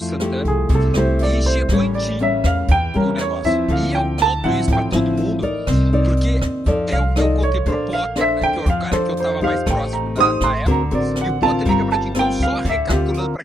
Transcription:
Already playing: F2 F3 A3 E4 G4
0.20 A3 E4 G4, cross-stick, closed hi-hat
0.45 C2 G#4, kick, closed hi-hat
0.69 C2 C3, kick, closed hi-hat
0.75 A4
0.94 C2 A3 E4 G4 C5, cross-stick, closed hi-hat
1.19 D5, closed hi-hat
1.44 C5, kick, closed hi-hat
1.69 A1 A2 G3 A#3 C#4, kick, cross-stick, closed hi-hat
1.73 C#5
1.94 D5, closed hi-hat
2.19 G3 A#3 C#4 E5, closed hi-hat
2.44 E2 F5, kick, cross-stick, closed hi-hat
2.68 E2 E3 G5, kick, closed hi-hat
2.94 E2 G3 A#3 C#4 A#4, closed hi-hat
3.18 C#5, cross-stick, closed hi-hat
3.44 F3 C4 E4 E5, kick, closed hi-hat
3.68 D2 D3 F5, kick, closed hi-hat
3.93 G5, closed hi-hat
4.18 A5, cross-stick, closed hi-hat
4.43 A1 F3 C4 E4 F#5, kick, closed hi-hat
4.67 A1 A2, kick, closed hi-hat
4.73 G5
4.92 A1 F3 C4 E4, cross-stick, closed hi-hat
5.17 closed hi-hat
5.42 D#4 A#4 D5, kick, closed hi-hat
5.67 C2 C4, kick, cross-stick, closed hi-hat
5.92 D#4 A#4 D5, closed hi-hat
6.17 closed hi-hat
6.41 D#2, kick, cross-stick, closed hi-hat
6.66 F2 F3 D#4 A4 D5, kick, closed hi-hat
6.91 C2 F5, closed hi-hat
7.16 D#4 A4 D5, cross-stick, closed hi-hat
7.21 D#5
7.41 C#5, kick, closed hi-hat
7.66 A#1 A#3 D4 A4 C5, kick, closed hi-hat
7.71 D5
7.91 F5, closed hi-hat
8.16 D4 A4 C5, cross-stick, closed hi-hat
8.21 E5
8.41 F2 G5, kick, closed hi-hat
8.66 F2 F3 F5, kick, closed hi-hat
8.91 F2 D4 A4 C5, cross-stick, closed hi-hat
9.17 C5, closed hi-hat
9.41 D#4 G4 C5 F5, kick, closed hi-hat
9.66 A1 A3, kick, cross-stick, closed hi-hat
9.70 G5
9.91 A#5, closed hi-hat
10.16 D#4 G4 C5, closed hi-hat
10.20 D#6
10.41 A1 C6, kick, cross-stick, closed hi-hat
10.66 D2 D3 C4 F#4 A#4, kick, closed hi-hat
10.71 A#5
10.91 A1 C4 F#4 A#4 D5, closed hi-hat
11.16 cross-stick, closed hi-hat
11.21 F#5
11.41 C4 F4 A#4 A5, kick, closed hi-hat
11.65 G1 G3 A#5, kick, closed hi-hat
11.90 A5, closed hi-hat
12.15 C4 F4 A#4, cross-stick, closed hi-hat
12.19 G5
12.40 D2 F5, kick, closed hi-hat
12.65 D2 D3, kick, closed hi-hat
12.69 E5
12.89 D2 C4 F4 G4 A#4, cross-stick, closed hi-hat
13.14 closed hi-hat
13.19 A#4

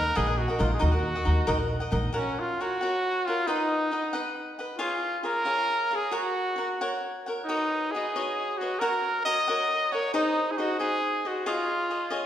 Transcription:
Already playing: D#4 A#4 D#5 F#5
0.15 A#1 D#4 G#4 A#4 D#5 F#5
0.27 A#4 D#5 F#5
0.38 F#4
0.48 A#4 D#5 F#5
0.59 A#1 D#4 F4 A#4 D#5 F#5
0.73 G#4
0.79 D#2 D#4 F#4 A#4 D#5 F#5
0.92 A#4 D#5 F#5
1.15 A#4 D#5 F#5
1.25 D#2 D#4 A#4 D#5 F#5
1.47 A#1 D#4 A#4 D#5 F#5
1.57 A#4 D#5 F#5
1.80 A#4 D#5 F#5
1.91 A#1 D#4 A#4 D#5 F#5
2.13 C#4 F#4 A#4 C#5 F#5
2.40 F4
2.60 F#4 A#4 C#5 F#5
2.81 F#4 A#4 C#5 F#5
3.26 F4 A#4 C#5 F#5
3.47 D#4 B4 D#5 F#5
3.91 D#4 B4 D#5 F#5
4.13 D#4 B4 D#5 F#5
4.59 B4 D#5 F#5
4.78 F4 G#4 C#5 F5
5.23 F4 G#4 A#4 C#5 F5
5.45 F4 G#4 C#5 F5
5.91 G#4 C#5 F5
5.95 G#4
6.11 F#4 A#4 C#5 F#5
6.16 F#4
6.56 F#4 A#4 F#5
6.81 F#4 A#4 C#5 F#5
7.26 A#4 C#5 F#5
7.45 D#4 F#4
7.49 B4 C#5 D#5
7.92 F#4 G#4
7.96 B4 C#5 D#5
8.16 F#4 B4 C#5 D#5
8.58 F#4 D#5
8.62 B4 C#5
8.79 F#4 A#4 C#5 F#5
9.25 F#4 A#4 C#5 D#5 F#5
9.48 F#4 A#4 C#5 F#5
9.92 A#4 C#5 F#5
10.14 D#4 G#4 C5 D#5
10.51 G#4
10.58 D#4 F#4 G#4 C5 D#5
10.79 D#4 G#4 C5 D#5
11.25 F#4 G#4 C5 D#5
11.46 F4 G#4 C#5 D#5
11.90 F4 G#4 C#5 D#5
12.10 F4 G#4 C#5 D#5

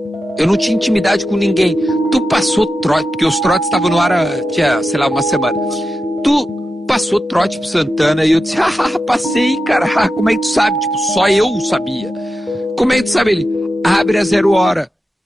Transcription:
Already playing: B4
0.05 G#3
0.14 E5
0.22 D#5
0.29 E5
0.36 D#5
0.44 E5
0.52 E4 D#5
0.59 D#5
0.67 B4
0.75 A#4
0.82 G#4
0.90 B4
0.97 G#3 A#4
1.05 G#4
1.13 A#4
1.20 G#4
1.28 A#4
1.36 G#4
1.44 E4 B4
1.51 D#4
1.58 E4
1.66 D#4
1.74 E4
1.81 D#4
1.89 C#4 D#4 A#5
2.05 A#5
2.35 B4
2.50 A#5
2.80 D#4
2.96 A#5
3.26 G#5
3.41 G#5
3.72 C#4 D#4
3.88 D#5
3.96 E5
4.03 D#5
4.11 A#4
4.19 B4
4.26 G#4
4.34 A#4
4.41 B4
4.50 A#4
4.57 G#4
4.64 D#4 A#4
4.72 B4
4.80 A#4
4.87 G#4
4.95 A#4
5.03 B4
5.12 A#4 G#5
5.19 G#4
5.26 B4
5.34 A#4
5.43 G#4
5.50 E4
5.56 G#3 D#5
5.73 D#5
6.03 E4
6.18 D#5
6.49 G#3
6.95 B4
7.10 B4
7.40 G#3 D#5
7.56 D#5
7.87 E4
8.02 D#5
8.33 G#3
8.49 D#5
8.79 B4
8.95 B4
9.24 C#4 D#4 A#5
9.40 A#5
9.71 B4
9.86 A#5
10.17 D#4
10.33 A#5
10.63 G#5
10.78 G#5
11.08 G#3 D#5
11.25 D#5
11.55 E4
11.70 D#5
12.00 G#3
12.17 D#5
12.47 B4
12.62 B4
12.92 G#3 G#4
13.09 G#4
13.39 E4
13.54 B4
13.84 E4 A#4
14.01 G#4
14.31 E4
14.46 G#5

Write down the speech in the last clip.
Eu não tinha intimidade com ninguém. Tu passou trote, porque os trotes estavam no ar, tinha, sei lá, uma semana. Tu passou trote pro Santana e eu disse, ah, passei, cara, ah, como é que tu sabe? Tipo, só eu sabia. Como é que tu sabe? Ele, abre a zero hora.